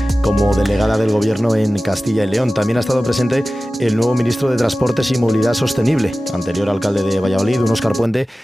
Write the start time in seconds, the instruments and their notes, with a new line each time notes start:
Already playing: analog synth bass A#1
0.09 handpan C#4, kick, closed hi-hat, shaker
0.24 handpan C#5, shaker
0.37 handpan G#4, shaker
0.52 handpan C#4, shaker
0.66 finger snap, closed hi-hat, shaker
0.80 handpan C#4, shaker
0.93 handpan C#4, shaker
1.08 shaker
1.21 handpan G#4, shaker
1.36 shaker
1.50 handpan C#4, shaker
1.64 handpan E4, shaker
1.78 handpan C#5, shaker
1.92 shaker
2.05 handpan C#4, shaker
2.20 handpan C#4
2.34 shaker
2.48 handpan C#5, shaker
2.62 shaker
2.76 handpan B3
2.90 shaker
3.04 handpan C#5, shaker
3.17 handpan C#4, shaker
3.33 shaker
3.45 handpan G#4, shaker
3.61 shaker
3.74 handpan C#4, shaker
3.88 handpan E4, shaker
4.02 handpan C#5, shaker
4.17 shaker
4.30 handpan C#4, shaker
4.44 handpan C#4
4.58 shaker
4.72 handpan C#5, shaker
4.86 shaker
5.01 handpan B3
5.14 shaker
5.29 handpan C#5, shaker
5.42 handpan C#4, shaker
5.57 shaker
5.70 handpan G#4, shaker
5.85 shaker
5.98 handpan C#4, shaker
6.13 handpan D#4, shaker
6.26 handpan C#5, shaker
6.41 shaker
6.54 handpan C#4, shaker
6.69 handpan C#4
6.83 shaker
6.97 handpan C#5, shaker
7.11 shaker
7.24 handpan B3
7.39 shaker
7.53 handpan C#5, shaker
7.66 handpan C#4, shaker
7.81 shaker
7.94 handpan G#4, shaker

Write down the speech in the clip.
como delegada del Gobierno en Castilla y León. También ha estado presente el nuevo ministro de Transportes y Movilidad Sostenible, anterior alcalde de Valladolid, un Oscar Puente,